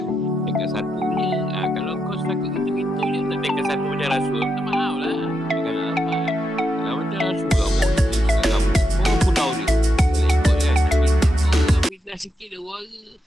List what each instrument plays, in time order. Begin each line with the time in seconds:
Already playing: analog synth pad A3
0.08 analog synth pad D3 F#3 F#4, marimba A3 D4 F#4
0.55 marimba A3 D4 F#4, synth pluck E5
1.01 marimba A3 D4 F#4, synth pluck F#5
1.17 synth pluck F#5
1.32 synth pluck E5
1.63 marimba A3 D4 F#4, synth pluck F#5
2.25 marimba A3 D4 F#4
2.56 analog synth pad G3 B3 G4, marimba B3 D4 G4
3.02 marimba B3 D4 G4, synth pluck G5
3.49 marimba B3 D4 G4, synth pluck A5
3.65 synth pluck G5
4.11 marimba B3 D4 G4, synth pluck G5
4.42 synth pluck F#5
4.73 marimba B3 D4 G4, synth pluck G5
5.04 analog synth pad E3 A3 C#4 A4, marimba C#4 E4 A4
5.50 marimba C#4 E4 A4, synth pluck E5
5.96 marimba C#4 E4 A4, synth pluck F#5
6.12 synth pluck F#5
6.28 synth pluck E5
6.58 marimba C#4 E4 A4, synth pluck F#5
7.20 marimba C#4 E4 A4, synth pluck E5
7.51 sub bass F#1, analog synth pad E3 A3 C#4 F#4, marimba E4 F#4 A4, synth pluck E5, kick, closed hi-hat, crash, shaker
7.67 shaker
7.82 synth pluck C#5, closed hi-hat, shaker
7.97 sub bass A1, marimba E4 F#4 A4, synth pluck C#5, kick, shaker
8.13 closed hi-hat, shaker
8.29 synth pluck E5, shaker
8.44 sub bass F#1, marimba E4 F#4 A4, synth pluck C#5, snare, closed hi-hat
8.60 shaker
8.75 sub bass F#1, synth pluck E5, kick, closed hi-hat, shaker
8.90 shaker
9.06 marimba E4 F#4 A4, synth pluck F#5, snare, closed hi-hat
9.21 sub bass G1, kick, cross-stick, shaker
9.37 synth pluck F#5, snare, closed hi-hat, shaker
9.53 shaker
9.67 sub bass A1, marimba E4 F#4 A4, synth pluck E5, closed hi-hat, shaker
9.83 shaker
9.98 sub bass D2, analog synth pad F#3 A3 D4, marimba D4 F#4 A4, synth pluck F#5, kick, closed hi-hat, shaker
10.14 shaker
10.29 synth pluck F#5, closed hi-hat, shaker
10.45 sub bass D2, marimba D4 F#4 A4, synth pluck D5, kick, shaker
10.60 closed hi-hat, shaker
10.76 synth pluck F#5, shaker
10.91 sub bass C#2, marimba D4 F#4 A4, synth pluck E5, closed hi-hat
11.07 shaker
11.22 sub bass D2, kick, closed hi-hat, high timbale, shaker
11.38 shaker
11.53 marimba D4 F#4 A4, snare, closed hi-hat
11.68 sub bass E2, kick, cross-stick, shaker
11.84 snare, closed hi-hat, shaker